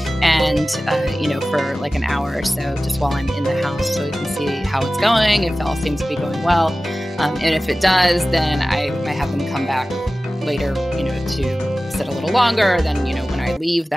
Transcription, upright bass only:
X:1
M:4/4
L:1/8
Q:1/4=177
K:C
V:1 name="Upright bass" clef=bass
C,,3 G,,3 G,,2- | G,,3 D,,3 C,,2- | C,,3 G,,3 G,,2- | G,,3 G,,3 C,,2- |
C,,3 G,,3 G,,2- | G,,3 D,,3 C,,2- | C,,3 G,,3 G,,2- | G,,3 B,,3 C,,2- |
C,,3 G,,3 G,,2- | G,,3 D,,3 C,,2 |]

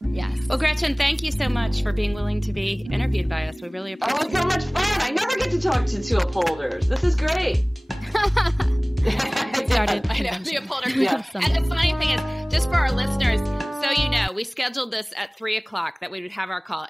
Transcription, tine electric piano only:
X:1
M:4/4
L:1/8
Q:"Swing 16ths" 1/4=84
K:Bbm
V:1 name="Tine electric piano"
[A,CDF]4 [A,=A,=B,=DF]4 | [B,C=DEG]4 [=A,^CE^G]4 | [CDF=GA]8 | [CDFA]4 z4 |
[CDFA] z2 [=D,FA_c]2 [=B,=DFA] z2 |]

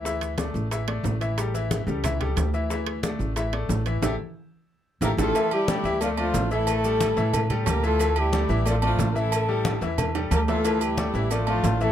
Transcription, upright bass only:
X:1
M:4/4
L:1/8
Q:1/4=181
K:Dm
V:1 name="Upright bass" clef=bass
D,,3 A,,,3 A,,,2- | A,,,3 ^C,,3 D,,2- | D,,3 A,,,3 A,,,2 | A,,, z4 z A,,, A,,, |
z3 D,,3 A,,,2- | A,,,3 A,,3 D,,2- | D,,3 A,,,3 A,,,2- | A,,,3 E,,3 D,,2- |
D,,3 A,,,3 A,,,2 |]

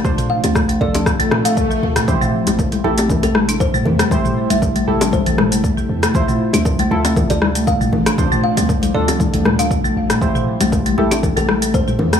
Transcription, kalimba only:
X:1
M:4/4
L:1/16
Q:"Swing 16ths" 1/4=118
K:Am
V:1 name="Kalimba"
z2 f4 d z4 f3 z2 | z8 z A z2 c z3 | z3 e z4 c4 z4 | z8 z d z2 f z3 |
z2 f4 d z4 f3 z2 | z8 z A z2 c z3 |]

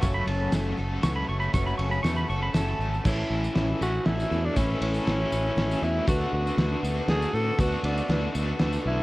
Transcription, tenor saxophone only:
X:1
M:3/4
L:1/16
Q:1/4=119
K:A
V:1 name="Tenor saxophone"
z12 | z12 | z6 F2 E3 D | C2 C8 E2 |
F2 F4 z2 G2 A2 | F2 D4 z4 E2 |]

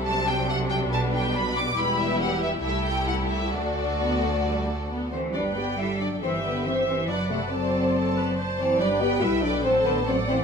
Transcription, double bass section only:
X:1
M:4/4
L:1/8
Q:1/4=139
K:G
V:1 name="Double bass section" clef=bass
C,,4 B,,,4 | E,,,4 C,,4 | D,,6- D,, z | G,,,4 G,,,4 |
F,,,8 | G,,,2 B,,,2 A,,,4 |]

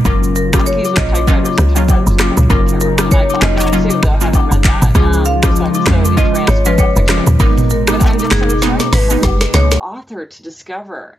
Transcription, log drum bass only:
X:1
M:4/4
L:1/16
Q:"Swing 16ths" 1/4=98
K:F#
V:1 name="Log drum bass" clef=bass
F,,,4- F,,, z A,,,3 z C,,3 F,,,2 C,, | F,,,4- F,,, z E,,,4 G,,,3 F,,,2 G,,, | C,,4- C,, z E,,3 z G,,,3 E,,,2 D,, | G,,,4- G,,, z F,,,4 G,,,2 F,,,2 C,,2 |]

